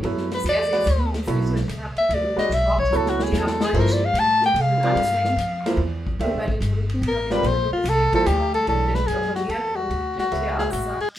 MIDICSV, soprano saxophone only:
0, 0, Header, 1, 2, 480
1, 0, Start_track
1, 0, Tempo, 410959
1, 49, Time_signature, 3, 2, 24, 8
1, 12952, End_track
2, 0, Start_track
2, 0, Title_t, "Soprano saxophone"
2, 0, Program_c, 0, 64
2, 397, Note_on_c, 0, 71, 80
2, 533, Note_off_c, 0, 71, 0
2, 570, Note_on_c, 0, 74, 94
2, 1303, Note_off_c, 0, 74, 0
2, 2311, Note_on_c, 0, 76, 95
2, 2501, Note_on_c, 0, 74, 85
2, 2518, Note_off_c, 0, 76, 0
2, 2782, Note_off_c, 0, 74, 0
2, 2789, Note_on_c, 0, 75, 99
2, 2967, Note_on_c, 0, 76, 97
2, 2985, Note_off_c, 0, 75, 0
2, 3256, Note_off_c, 0, 76, 0
2, 3263, Note_on_c, 0, 73, 89
2, 3461, Note_on_c, 0, 69, 80
2, 3478, Note_off_c, 0, 73, 0
2, 3616, Note_on_c, 0, 66, 82
2, 3634, Note_off_c, 0, 69, 0
2, 3778, Note_on_c, 0, 68, 72
2, 3796, Note_off_c, 0, 66, 0
2, 3954, Note_on_c, 0, 69, 80
2, 3971, Note_off_c, 0, 68, 0
2, 4242, Note_off_c, 0, 69, 0
2, 4254, Note_on_c, 0, 68, 88
2, 4425, Note_on_c, 0, 70, 80
2, 4442, Note_off_c, 0, 68, 0
2, 4586, Note_on_c, 0, 74, 84
2, 4603, Note_off_c, 0, 70, 0
2, 4730, Note_on_c, 0, 77, 102
2, 4747, Note_off_c, 0, 74, 0
2, 4895, Note_on_c, 0, 81, 118
2, 4913, Note_off_c, 0, 77, 0
2, 5193, Note_off_c, 0, 81, 0
2, 5203, Note_on_c, 0, 79, 89
2, 5382, Note_on_c, 0, 77, 85
2, 5400, Note_off_c, 0, 79, 0
2, 6796, Note_off_c, 0, 77, 0
2, 8265, Note_on_c, 0, 70, 87
2, 8548, Note_on_c, 0, 71, 102
2, 8566, Note_off_c, 0, 70, 0
2, 8726, Note_on_c, 0, 72, 97
2, 8744, Note_off_c, 0, 71, 0
2, 9021, Note_off_c, 0, 72, 0
2, 9028, Note_on_c, 0, 65, 83
2, 9213, Note_on_c, 0, 69, 100
2, 9230, Note_off_c, 0, 65, 0
2, 9511, Note_off_c, 0, 69, 0
2, 9520, Note_on_c, 0, 69, 91
2, 9657, Note_on_c, 0, 67, 90
2, 9675, Note_off_c, 0, 69, 0
2, 9973, Note_off_c, 0, 67, 0
2, 9978, Note_on_c, 0, 69, 93
2, 10123, Note_off_c, 0, 69, 0
2, 10150, Note_on_c, 0, 69, 84
2, 10450, Note_on_c, 0, 71, 87
2, 10468, Note_off_c, 0, 69, 0
2, 10591, Note_on_c, 0, 68, 80
2, 10608, Note_off_c, 0, 71, 0
2, 10918, Note_off_c, 0, 68, 0
2, 10925, Note_on_c, 0, 66, 69
2, 11097, Note_on_c, 0, 69, 78
2, 11115, Note_off_c, 0, 66, 0
2, 11400, Note_on_c, 0, 66, 92
2, 11417, Note_off_c, 0, 69, 0
2, 11886, Note_off_c, 0, 66, 0
2, 11907, Note_on_c, 0, 66, 87
2, 12347, Note_off_c, 0, 66, 0
2, 12365, Note_on_c, 0, 68, 79
2, 12515, Note_on_c, 0, 66, 71
2, 12533, Note_off_c, 0, 68, 0
2, 12845, Note_off_c, 0, 66, 0
2, 12860, Note_on_c, 0, 68, 90
2, 12952, Note_off_c, 0, 68, 0
2, 12952, End_track
0, 0, End_of_file